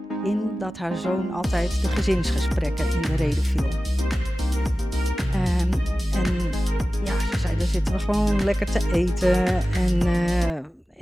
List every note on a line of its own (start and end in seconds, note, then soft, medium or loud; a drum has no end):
0.10 0.59 G#3 loud
0.10 0.59 C4 medium
0.10 0.59 D#4 loud
0.90 0.99 G#3 medium
0.90 0.99 C4 medium
0.90 0.99 D#4 loud
1.04 1.28 G#3 medium
1.04 1.29 C4 medium
1.04 1.29 F4 loud
1.44 1.69 A#3 medium
1.44 1.69 C4 medium
1.44 1.69 D#4 medium
1.44 1.69 G4 medium
1.44 1.54 D#5 loud
1.44 kick loud
1.44 crash loud
1.44 shaker medium
1.57 closed hi-hat soft
1.57 shaker soft
1.71 2.11 C2 medium
1.71 open hi-hat medium
1.71 shaker medium
1.84 2.09 A#3 medium
1.84 2.09 C4 medium
1.84 2.09 D#4 medium
1.84 2.09 G4 medium
1.84 1.94 C5 medium
1.84 closed hi-hat medium
1.84 shaker medium
1.98 2.07 C5 loud
1.98 kick loud
1.98 snare medium
1.98 clap loud
1.98 shaker medium
2.11 closed hi-hat medium
2.11 shaker medium
2.24 2.64 C2 medium
2.24 2.49 A#3 medium
2.24 2.49 C4 medium
2.24 2.49 D#4 medium
2.24 2.49 G4 medium
2.24 open hi-hat medium
2.24 shaker medium
2.38 2.47 A#4 medium
2.38 closed hi-hat medium
2.38 shaker loud
2.51 kick loud
2.51 shaker medium
2.65 2.73 A#3 medium
2.65 2.73 C4 medium
2.65 2.73 D#4 medium
2.65 2.73 A#4 medium
2.65 closed hi-hat medium
2.65 shaker soft
2.78 2.98 C2 loud
2.78 3.27 A#3 medium
2.78 3.27 C4 medium
2.78 3.27 D#4 medium
2.78 3.27 F4 medium
2.78 2.97 A#4 medium
2.78 open hi-hat medium
2.78 shaker medium
2.91 closed hi-hat medium
2.91 shaker medium
3.04 3.33 C3 loud
3.04 kick loud
3.04 snare medium
3.04 clap loud
3.04 shaker medium
3.18 closed hi-hat medium
3.18 shaker medium
3.32 3.71 C2 loud
3.32 open hi-hat medium
3.32 shaker medium
3.45 closed hi-hat medium
3.45 shaker medium
3.58 3.83 A#3 medium
3.58 3.83 C4 medium
3.58 3.83 D#4 medium
3.58 3.83 G4 medium
3.58 3.68 D#5 loud
3.58 kick loud
3.58 shaker medium
3.72 closed hi-hat soft
3.72 shaker soft
3.85 4.25 C2 medium
3.85 open hi-hat medium
3.85 shaker medium
3.98 4.23 A#3 medium
3.98 4.23 C4 medium
3.98 4.23 D#4 medium
3.98 4.23 G4 medium
3.98 4.08 C5 medium
3.98 closed hi-hat medium
3.98 shaker medium
4.12 4.21 C5 medium
4.12 kick loud
4.12 snare loud
4.12 clap loud
4.12 shaker medium
4.25 closed hi-hat medium
4.25 shaker medium
4.38 4.79 C2 loud
4.38 4.63 A#3 medium
4.38 4.63 C4 medium
4.38 4.63 D#4 medium
4.38 4.63 G4 medium
4.38 open hi-hat medium
4.38 shaker medium
4.52 4.62 A#4 medium
4.52 closed hi-hat medium
4.52 shaker medium
4.66 kick loud
4.66 shaker medium
4.79 4.87 A#3 medium
4.79 4.87 C4 medium
4.79 4.87 D#4 medium
4.79 4.87 G4 medium
4.79 closed hi-hat medium
4.79 shaker medium
4.92 5.12 C2 medium
4.92 5.41 A#3 medium
4.92 5.41 C4 medium
4.92 5.41 D#4 medium
4.92 5.41 G4 medium
4.92 5.11 A#4 medium
4.92 open hi-hat medium
4.92 shaker medium
5.06 closed hi-hat medium
5.06 shaker medium
5.19 5.47 C3 loud
5.19 kick loud
5.19 snare loud
5.19 clap loud
5.19 shaker medium
5.33 closed hi-hat medium
5.33 shaker medium
5.46 6.01 C2 loud
5.46 open hi-hat medium
5.46 shaker medium
5.59 closed hi-hat medium
5.59 shaker medium
5.72 5.97 G#3 medium
5.72 5.97 C4 medium
5.72 5.97 D#4 medium
5.72 5.97 G#4 medium
5.72 5.82 D#5 loud
5.72 kick loud
5.72 shaker medium
5.86 closed hi-hat soft
5.86 shaker soft
5.99 6.39 G#1 loud
5.99 open hi-hat medium
5.99 shaker medium
6.13 6.37 G#3 medium
6.13 6.37 C4 medium
6.13 6.37 D#4 medium
6.13 6.38 G#4 medium
6.13 6.22 C5 medium
6.13 closed hi-hat medium
6.13 shaker medium
6.26 6.36 C5 loud
6.26 kick loud
6.26 snare medium
6.26 clap loud
6.26 shaker medium
6.40 closed hi-hat soft
6.40 shaker medium
6.53 6.93 G#1 medium
6.53 6.77 G#3 medium
6.53 6.78 C4 medium
6.53 6.78 D#4 medium
6.53 6.78 G#4 medium
6.53 open hi-hat medium
6.53 shaker medium
6.66 6.76 A#4 medium
6.66 closed hi-hat medium
6.66 shaker medium
6.80 kick loud
6.80 shaker medium
6.93 7.01 G#3 medium
6.93 7.01 C4 medium
6.93 7.01 D#4 medium
6.93 7.02 G#4 medium
6.93 closed hi-hat medium
6.93 shaker medium
7.06 7.27 G#1 loud
7.06 7.56 G#3 medium
7.06 7.56 C4 medium
7.06 7.56 D#4 medium
7.06 7.56 G#4 medium
7.06 7.25 A#4 medium
7.06 open hi-hat medium
7.06 shaker medium
7.20 closed hi-hat medium
7.20 shaker medium
7.33 7.62 G#2 loud
7.33 kick loud
7.33 snare loud
7.33 clap loud
7.33 shaker medium
7.47 closed hi-hat medium
7.47 shaker medium
7.60 8.00 G#1 loud
7.60 open hi-hat medium
7.60 shaker medium
7.74 closed hi-hat medium
7.74 shaker medium
7.87 8.11 G#3 medium
7.87 8.11 C4 medium
7.87 8.11 D#4 medium
7.87 8.12 G#4 medium
7.87 7.96 D#5 loud
7.87 kick loud
7.87 shaker medium
8.00 closed hi-hat soft
8.00 shaker soft
8.14 8.53 G#1 loud
8.14 open hi-hat medium
8.14 shaker medium
8.27 8.52 G#3 medium
8.27 8.52 C4 medium
8.27 8.52 D#4 medium
8.27 8.52 G#4 medium
8.27 8.37 C5 medium
8.27 closed hi-hat medium
8.27 shaker medium
8.40 8.50 C5 medium
8.40 kick loud
8.40 snare loud
8.40 clap loud
8.40 shaker medium
8.54 closed hi-hat medium
8.54 shaker medium
8.67 9.07 G#1 loud
8.67 8.92 G#3 medium
8.67 8.92 C4 medium
8.67 8.92 D#4 medium
8.67 8.92 G#4 medium
8.67 open hi-hat medium
8.67 shaker medium
8.81 8.90 A#4 medium
8.81 closed hi-hat loud
8.81 shaker medium
8.94 kick loud
8.94 shaker medium
9.07 9.16 G#3 medium
9.07 9.16 C4 medium
9.07 9.16 D#4 medium
9.07 9.16 G#4 medium
9.07 closed hi-hat medium
9.07 shaker medium
9.21 9.41 G#1 medium
9.21 9.70 G#3 medium
9.21 9.70 C4 medium
9.21 9.70 D#4 medium
9.21 9.70 G#4 medium
9.21 9.40 A#4 medium
9.21 open hi-hat medium
9.21 shaker medium
9.34 closed hi-hat medium
9.34 shaker medium
9.47 9.76 G#2 loud
9.47 kick loud
9.47 snare loud
9.47 clap loud
9.47 shaker medium
9.61 closed hi-hat medium
9.61 shaker medium
9.74 10.30 G#1 loud
9.74 clap medium
9.74 open hi-hat medium
9.74 shaker medium
9.88 closed hi-hat medium
9.88 shaker medium
10.01 10.26 A#3 medium
10.01 10.26 C4 medium
10.01 10.26 D4 medium
10.01 10.26 F4 medium
10.01 10.11 D5 loud
10.01 kick loud
10.01 shaker medium
10.15 closed hi-hat soft
10.15 shaker soft
10.28 10.50 A#1 medium
10.28 open hi-hat medium
10.28 shaker medium
10.41 10.50 A#3 medium
10.41 10.50 C4 medium
10.41 10.50 D4 medium
10.41 10.50 F4 medium
10.41 10.50 C5 medium
10.41 closed hi-hat medium
10.41 shaker medium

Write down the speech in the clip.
in dat haar zoon altijd de gezinsgesprekken in de reden viel. Ehm, en ja, ze zei, daar zitten we gewoon lekker te eten en eh,